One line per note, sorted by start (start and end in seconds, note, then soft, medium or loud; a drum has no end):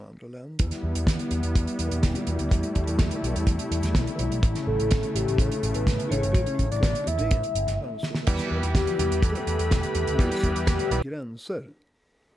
0.59 0.69 E2 loud
0.59 4.39 G3 medium
0.59 2.49 B3 medium
0.59 7.75 E4 medium
0.59 kick loud
0.59 closed hi-hat medium
0.71 snare soft
0.71 closed hi-hat medium
0.83 0.93 E2 medium
0.95 1.05 E2 medium
0.95 closed hi-hat medium
1.07 1.17 E2 medium
1.07 kick loud
1.07 snare loud
1.07 closed hi-hat loud
1.19 closed hi-hat medium
1.31 1.41 E2 medium
1.31 closed hi-hat medium
1.43 1.53 E2 medium
1.43 closed hi-hat medium
1.55 1.65 E2 loud
1.55 kick loud
1.55 closed hi-hat loud
1.67 closed hi-hat medium
1.79 1.89 E2 medium
1.79 closed hi-hat medium
1.91 2.01 E2 medium
1.91 closed hi-hat medium
2.03 2.13 E1 medium
2.03 kick loud
2.03 snare loud
2.03 closed hi-hat loud
2.15 closed hi-hat medium
2.27 2.37 E2 medium
2.27 closed hi-hat medium
2.39 2.49 D2 medium
2.39 closed hi-hat medium
2.51 2.61 E2 loud
2.51 4.41 A3 medium
2.51 kick loud
2.51 closed hi-hat medium
2.63 closed hi-hat soft
2.75 2.86 E2 medium
2.75 kick medium
2.75 closed hi-hat soft
2.87 2.97 E2 medium
2.87 closed hi-hat medium
2.99 3.09 E2 medium
2.99 kick loud
2.99 snare loud
2.99 closed hi-hat medium
3.11 closed hi-hat medium
3.23 3.33 B1 medium
3.23 closed hi-hat medium
3.35 3.45 E2 medium
3.35 closed hi-hat medium
3.47 3.57 E2 loud
3.47 kick loud
3.47 closed hi-hat loud
3.59 closed hi-hat medium
3.71 3.81 E2 medium
3.71 closed hi-hat medium
3.83 3.93 E2 medium
3.83 snare soft
3.83 closed hi-hat medium
3.95 4.05 B1 medium
3.95 kick loud
3.95 snare loud
3.95 closed hi-hat loud
4.07 closed hi-hat medium
4.19 4.29 B1 medium
4.19 closed hi-hat medium
4.31 4.41 B1 medium
4.31 closed hi-hat medium
4.43 4.53 A1 loud
4.43 7.76 C#3 medium
4.43 7.76 A3 medium
4.43 kick loud
4.43 closed hi-hat medium
4.55 snare soft
4.55 closed hi-hat medium
4.67 4.77 A1 medium
4.67 5.17 A4 medium
4.79 4.89 A1 medium
4.79 closed hi-hat soft
4.91 kick loud
4.91 snare loud
4.91 closed hi-hat loud
5.03 closed hi-hat medium
5.15 5.25 A1 medium
5.15 5.41 G4 medium
5.15 closed hi-hat medium
5.27 5.37 A1 medium
5.27 closed hi-hat soft
5.38 5.49 A1 loud
5.38 5.77 A4 loud
5.38 kick loud
5.38 closed hi-hat medium
5.51 closed hi-hat medium
5.63 5.73 A1 medium
5.63 closed hi-hat medium
5.74 5.85 A1 medium
5.74 6.13 B4 medium
5.74 closed hi-hat medium
5.87 5.97 A2 medium
5.87 kick loud
5.87 snare loud
5.87 closed hi-hat medium
6.00 closed hi-hat medium
6.11 6.21 A1 medium
6.11 6.35 C#5 loud
6.11 closed hi-hat medium
6.23 6.33 G1 medium
6.23 closed hi-hat medium
6.34 6.45 A1 loud
6.34 6.69 C#5 loud
6.34 kick loud
6.34 closed hi-hat medium
6.46 closed hi-hat soft
6.59 6.69 A1 medium
6.59 kick medium
6.59 closed hi-hat soft
6.71 6.81 A1 medium
6.71 7.09 D5 loud
6.71 closed hi-hat medium
6.83 6.93 A1 medium
6.83 kick loud
6.83 snare loud
6.83 closed hi-hat loud
6.95 closed hi-hat medium
7.07 7.17 E2 medium
7.07 7.79 E5 loud
7.07 closed hi-hat medium
7.19 7.29 A1 medium
7.19 closed hi-hat soft
7.31 7.41 A2 loud
7.31 kick loud
7.31 closed hi-hat medium
7.44 closed hi-hat medium
7.55 7.65 G1 medium
7.55 closed hi-hat medium
7.67 7.77 G1 medium
7.67 snare soft
7.67 closed hi-hat medium
8.03 snare medium
8.15 snare medium
8.27 8.37 E2 loud
8.27 8.96 E3 medium
8.27 8.96 G3 medium
8.27 8.96 B3 medium
8.27 8.96 G4 loud
8.27 11.02 G4 medium
8.27 11.02 B4 medium
8.27 11.02 E5 medium
8.27 11.02 B5 medium
8.27 kick loud
8.27 closed hi-hat loud
8.27 crash loud
8.39 snare soft
8.39 closed hi-hat medium
8.51 8.61 E2 medium
8.63 8.73 E2 medium
8.63 closed hi-hat medium
8.75 8.85 E2 loud
8.75 9.25 G4 medium
8.75 kick loud
8.75 snare loud
8.75 closed hi-hat loud
8.87 closed hi-hat medium
8.99 9.09 E2 medium
8.99 10.16 E3 medium
8.99 10.16 G3 medium
8.99 10.16 B3 medium
8.99 10.16 G4 medium
8.99 closed hi-hat medium
9.11 9.21 E2 medium
9.11 closed hi-hat medium
9.22 9.33 E2 loud
9.22 10.21 A4 medium
9.22 kick loud
9.22 closed hi-hat loud
9.35 closed hi-hat medium
9.47 9.57 E2 medium
9.47 closed hi-hat medium
9.59 9.69 E2 medium
9.59 closed hi-hat medium
9.71 9.82 E1 loud
9.71 kick loud
9.71 snare loud
9.71 closed hi-hat medium
9.83 closed hi-hat medium
9.95 10.05 E2 medium
9.95 closed hi-hat medium
10.07 10.17 D2 medium
10.07 closed hi-hat medium
10.19 10.29 E2 loud
10.19 10.88 E3 medium
10.19 10.88 G3 medium
10.19 10.88 B3 medium
10.19 10.55 G4 loud
10.19 10.88 G4 loud
10.19 kick loud
10.19 closed hi-hat medium
10.32 closed hi-hat medium
10.43 10.53 E2 medium
10.43 kick medium
10.43 closed hi-hat medium
10.55 10.65 E2 medium
10.55 10.93 G4 medium
10.55 closed hi-hat medium
10.67 10.77 E2 loud
10.67 kick loud
10.67 snare loud
10.67 closed hi-hat loud
10.79 closed hi-hat medium
10.91 11.01 B1 medium
10.91 11.02 E3 medium
10.91 11.02 G3 medium
10.91 11.02 B3 medium
10.91 11.02 G4 medium
10.91 11.02 B4 loud
10.91 closed hi-hat medium